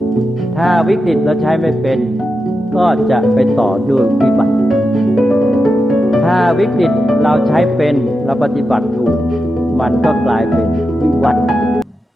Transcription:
0.00 0.12 A2 soft
0.00 0.18 E3 soft
0.00 0.18 A3 medium
0.00 0.18 C#4 soft
0.00 0.18 F#4 medium
0.00 0.16 A4 medium
0.00 0.18 F#5 soft
0.16 1.62 B2 medium
0.16 0.54 A4 soft
0.39 0.78 F#3 medium
0.39 0.78 F#4 medium
0.64 0.86 A3 soft
0.64 0.86 D4 soft
0.64 1.03 F#5 medium
0.88 1.12 A3 soft
0.88 1.29 F#4 soft
1.13 1.37 A3 soft
1.13 1.37 D4 soft
1.13 1.55 A4 medium
1.39 1.82 F#3 soft
1.39 1.82 F#4 soft
1.66 3.22 B2 soft
1.66 2.09 A4 soft
1.92 2.18 A3 soft
1.92 2.36 F#4 soft
2.19 2.44 A3 soft
2.19 2.44 D4 soft
2.19 2.63 F#5 soft
2.46 2.89 F#3 soft
2.46 2.89 F#4 soft
2.72 2.97 A3 soft
2.72 2.97 D4 soft
2.72 2.96 A4 soft
2.97 3.25 A3 soft
2.97 3.25 F#4 soft
2.97 3.25 A4 medium
3.23 4.67 A2 medium
3.23 3.98 B4 medium
3.37 3.57 C#4 soft
3.48 3.69 A3 medium
3.62 3.82 F#4 soft
3.74 3.94 C#4 soft
3.86 4.06 A3 soft
3.97 4.11 B3 soft
3.97 4.23 C#5 medium
4.10 4.30 C#4 medium
4.20 4.42 A3 medium
4.20 4.70 E5 loud
4.35 4.55 C#4 medium
4.47 4.67 A3 medium
4.58 4.78 F#4 medium
4.70 6.10 A2 medium
4.70 5.18 C#5 loud
4.83 5.02 C#4 medium
4.94 5.14 A3 medium
5.07 5.26 F#4 medium
5.17 5.38 C#4 medium
5.17 5.30 B4 medium
5.30 5.50 A3 soft
5.30 5.43 D5 medium
5.41 5.55 B3 soft
5.41 5.54 C#5 medium
5.53 5.74 C#4 medium
5.53 5.66 B4 medium
5.65 5.85 A3 medium
5.65 5.89 A4 loud
5.78 5.97 C#4 medium
5.90 6.09 A3 medium
5.90 6.13 C#5 medium
6.02 6.14 F#4 medium
6.13 7.54 B2 medium
6.13 6.84 D5 loud
6.26 6.45 B3 soft
6.38 6.57 A4 medium
6.50 6.69 F#4 medium
6.63 6.81 B3 medium
6.74 6.92 A3 medium
6.83 6.95 B3 soft
6.83 7.08 E5 medium
6.97 7.16 B3 soft
7.08 7.28 A3 medium
7.08 7.21 D5 loud
7.21 7.41 B3 medium
7.21 7.33 B4 medium
7.32 7.53 A4 soft
7.32 7.55 C#5 medium
7.47 7.66 F#4 soft
7.57 9.03 B2 medium
7.57 8.07 C#5 medium
7.71 7.90 B3 soft
7.82 8.02 A4 soft
7.95 8.15 F#4 soft
8.06 8.27 B3 soft
8.06 8.57 B4 soft
8.21 8.40 A3 soft
8.34 8.44 B3 soft
8.46 8.65 B3 soft
8.58 8.78 A3 soft
8.70 8.90 B3 soft
8.82 9.02 A4 soft
8.94 9.07 F#4 soft
9.06 10.49 E2 soft
9.06 9.80 D5 medium
9.19 9.39 B3 soft
9.31 9.51 G#4 soft
9.44 9.63 E4 soft
9.56 9.76 B3 soft
9.68 9.88 G#3 soft
9.79 9.93 A3 soft
9.79 10.04 E5 medium
9.93 10.12 B3 soft
10.04 10.24 G#3 medium
10.04 10.52 G#5 medium
10.17 10.36 B3 medium
10.29 10.48 G#4 medium
10.40 10.60 E4 soft
10.52 11.82 E2 medium
10.52 11.25 E5 medium
10.65 10.85 B3 soft
10.77 10.97 G#4 medium
10.89 11.09 E4 soft
11.01 11.21 B3 medium
11.13 11.33 G#3 soft
11.23 11.38 A3 soft
11.23 11.49 F#5 medium
11.37 11.57 B3 medium
11.49 11.69 G#3 medium
11.49 11.82 G#5 medium
11.62 11.81 B3 medium
11.74 11.82 G#4 medium

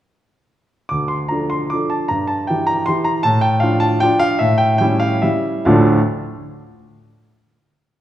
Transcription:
0.89 1.30 D2 soft
0.89 1.10 D6 medium
1.08 1.30 C6 medium
1.28 1.68 F3 soft
1.28 1.68 D4 soft
1.28 1.68 A4 soft
1.28 1.50 A#5 medium
1.50 1.71 C6 medium
1.70 2.07 F3 soft
1.70 2.08 D4 soft
1.70 2.08 A4 soft
1.70 1.91 D6 medium
1.90 2.10 A5 medium
2.08 2.49 G2 soft
2.08 2.29 A#5 medium
2.27 2.49 A5 medium
2.47 2.85 E3 soft
2.47 2.85 E4 soft
2.47 2.85 G4 soft
2.47 2.68 G5 medium
2.67 2.87 A#5 medium
2.86 3.22 E3 soft
2.86 3.23 E4 soft
2.86 3.23 G4 soft
2.86 3.06 C6 medium
3.04 3.25 A#5 medium
3.23 3.63 A2 medium
3.23 3.44 A5 loud
3.41 3.62 G5 medium
3.60 3.98 F3 soft
3.60 3.98 D4 soft
3.60 3.98 F4 soft
3.60 3.81 F5 medium
3.80 4.01 A5 medium
4.00 4.37 F3 soft
4.00 4.37 D4 soft
4.00 4.38 F4 soft
4.00 4.21 G5 loud
4.19 4.40 F5 loud
4.39 4.80 A2 medium
4.39 4.60 E5 medium
4.58 4.77 G5 medium
4.78 5.20 G3 soft
4.78 5.20 C#4 soft
4.78 5.20 E4 medium
4.78 5.01 G5 medium
5.00 5.23 F5 medium
5.22 5.63 G3 soft
5.22 5.64 C#4 soft
5.22 5.64 E4 soft
5.22 5.67 E5 medium
5.65 5.90 D2 medium
5.65 5.90 A2 medium
5.65 5.90 F3 medium
5.65 5.90 A3 medium
5.65 5.90 D4 medium
5.65 5.90 F4 medium
5.65 5.89 F5 medium

